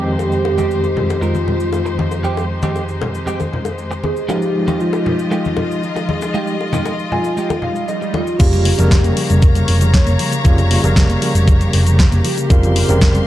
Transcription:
Already playing: F2 D#3 G#3 C4 D#4 G4 C5
0.19 G4, high bongo, cabasa
0.32 cabasa
0.45 high bongo
0.58 F2 G#3 C4 G4, high conga, cabasa
0.71 cabasa
0.84 high bongo, cabasa
0.96 muted clean electric guitar stroke, low conga
1.10 high bongo, cabasa
1.21 F2 G#3 C4 F4 A#4, cabasa
1.34 high conga, cabasa
1.47 muted clean electric guitar stroke, high bongo, low conga
1.60 cabasa
1.73 high bongo, cabasa
1.86 muted clean electric guitar stroke, cabasa
1.98 muted clean electric guitar stroke, high conga
2.11 high bongo, cabasa
2.23 F2 G#3 C4 G4, cabasa
2.37 high bongo, cabasa
2.62 F2 G#3 C4 G4, high conga, cabasa
2.76 high bongo, cabasa
2.88 cabasa
3.01 muted clean electric guitar stroke, high bongo, low conga
3.15 cabasa
3.26 F2 G#3 C4 G4, cabasa
3.40 high bongo, high conga, cabasa
3.52 muted clean electric guitar stroke, low conga
3.65 high bongo, cabasa
3.78 cabasa
3.91 muted clean electric guitar stroke, cabasa
4.03 G#4, muted clean electric guitar stroke, high bongo, high conga
4.16 cabasa
4.28 F3 G#3 D#4 F4 G4 D#5, high bongo, cabasa
4.42 cabasa
4.67 G#3 D#4 F4 G4, high bongo, high conga, cabasa
4.80 F4, cabasa
4.93 high bongo, cabasa
5.06 muted clean electric guitar stroke, low conga
5.19 cabasa
5.31 G#3 D#4 F4 G4, high bongo, cabasa
5.45 high conga, cabasa
5.57 muted clean electric guitar stroke, high bongo, low conga
5.71 cabasa
5.83 D#4, cabasa
5.96 muted clean electric guitar stroke, high bongo, cabasa
6.09 G#4, muted clean electric guitar stroke, high conga
6.21 high bongo, cabasa
6.34 G#3 D#4 F4 G4, cabasa
6.47 cabasa
6.61 high bongo
6.73 G#3 D#4 F4 G4, high conga, low conga, cabasa
6.85 high bongo, cabasa
6.99 cabasa
7.11 F4 G#5, muted clean electric guitar stroke, low conga
7.24 high bongo, cabasa
7.37 G#3 D#4 F4 G4 G5, swell, cabasa
7.50 high bongo, high conga, cabasa
7.62 F5, muted clean electric guitar stroke, low conga
7.76 cabasa
7.88 D#5, high bongo, cabasa
8.01 muted clean electric guitar stroke, cabasa
8.14 F4 D#5, muted clean electric guitar stroke, high bongo, high conga
8.27 cabasa
8.39 F1 C#3 F3 G3 A#3 F4 G4 C#5 F5 A#5, kick, closed hi-hat, crash, shaker
8.53 G3, closed hi-hat, shaker
8.65 A#3, open hi-hat
8.78 F1 C#3 F3 G3 A#3 A#4, closed hi-hat, shaker
8.91 kick, snare, closed hi-hat, shaker
9.04 A#3, closed hi-hat, shaker
9.17 F3, open hi-hat
9.30 F1 G3, closed hi-hat, shaker
9.42 F3 A#4, kick, closed hi-hat, shaker
9.55 G3, closed hi-hat, shaker
9.68 F1 A#3, open hi-hat
9.81 F3, closed hi-hat, shaker
9.93 G3 C#5, kick, snare, closed hi-hat, shaker
10.06 F1 A#3, closed hi-hat, shaker
10.19 F3, open hi-hat
10.32 G3, closed hi-hat, shaker
10.44 F1 C#3 F3 G3 A#3 F4, kick, closed hi-hat, shaker
10.58 G3, closed hi-hat, shaker
10.71 A#3, open hi-hat
10.83 F1 C#3 F3 G3 A#3 A#4, closed hi-hat, shaker
10.96 G3, kick, snare, closed hi-hat, shaker
11.09 A#3, closed hi-hat, shaker
11.22 F3, open hi-hat
11.35 F1 G3, closed hi-hat, shaker
11.48 F3, kick, closed hi-hat, shaker
11.61 G3, closed hi-hat, shaker
11.73 F1 A#3, open hi-hat
11.86 F3, closed hi-hat, shaker
11.99 G3, kick, snare, closed hi-hat, shaker
12.12 F1 A#3, closed hi-hat, shaker
12.24 F3 G4, open hi-hat
12.37 G3, closed hi-hat, shaker
12.49 F1 C#3 D#3 G3 C4 F4 A#4 F5 C6, kick, closed hi-hat, shaker
12.63 F3, closed hi-hat, shaker
12.76 G3, open hi-hat
12.88 F1 C#3 D#3 G3 C4 A#4, closed hi-hat, shaker
13.01 F3, kick, snare, closed hi-hat, shaker
13.14 G3, closed hi-hat, shaker

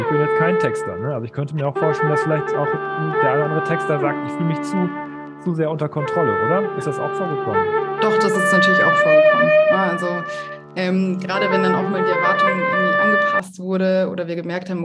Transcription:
Already playing: D2 A4
1.29 D2
1.76 G4
1.82 A4
1.91 G4
1.98 A4
2.06 G4
2.13 A4
2.22 G4
2.30 A4
2.38 G4
2.46 A4
2.54 G4
2.64 A4
2.72 G4
3.13 A4
3.35 A4
3.42 G4
4.06 D4
5.57 D2
5.99 C5
6.05 A4
6.65 G4
7.53 A4
7.78 G4
7.98 A4
8.34 D5
9.07 D#5
9.26 D5
9.48 D#5
9.67 D5
9.87 D2
11.34 C5
11.51 A4
11.80 G4
11.97 A4
12.12 C5
12.24 D5
12.36 D5
12.47 C5
12.57 C5
12.73 D5

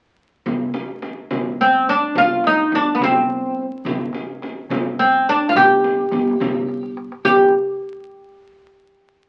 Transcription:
0.46 G1, frame drum, darbuka dum
0.74 darbuka tek, frame drum
1.02 darbuka tek, frame drum
1.31 G1, darbuka dum, frame drum
1.61 C4
1.89 D4
2.15 G1 F4, darbuka dum, frame drum
2.44 D#4, darbuka tek, frame drum
2.72 G1 D4, darbuka tek, frame drum
2.95 B3
3.00 G1 C4, darbuka dum, frame drum
3.85 G1, darbuka dum, frame drum
4.13 darbuka tek, frame drum
4.42 darbuka tek, frame drum
4.70 G1, darbuka dum, frame drum
4.99 C4
5.29 D4
5.49 F4
5.55 G1 G4, darbuka dum, frame drum
5.84 darbuka tek, frame drum
6.11 G1, darbuka tek, frame drum
6.40 G1, darbuka dum, frame drum
6.68 darbuka tek
6.83 darbuka ka
6.97 darbuka tek
7.12 darbuka ka
7.25 G1 G4, darbuka dum, frame drum

